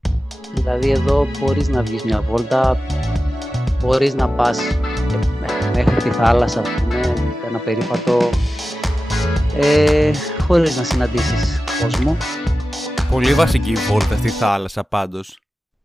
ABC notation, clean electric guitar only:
X:1
M:4/4
L:1/16
Q:1/4=116
K:A
V:1 name="Clean electric guitar"
z16 | z16 | z3 [B,DA] z [B,DA] z4 [B,DE]2 z [B,DG]3 | z3 [DEA] z [DEA] z8 z2 |
z6 [CGB]2 z2 [CGB] z4 z | z6 [EFc]2 z2 [EFc] z3 [DAB]2 | z6 [DAc]2 z2 [DAB] z4 z |]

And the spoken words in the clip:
Δηλαδή εδώ μπορείς να βγεις μια βόλτα, μπορείς να πας και, ε, μέχρι τη θάλασσα, ας πούμε, ένα περίπατο, ε, χωρίς να συναντήσεις κόσμο. Πολύ βασική βόλτα στη θάλασσα πάντως.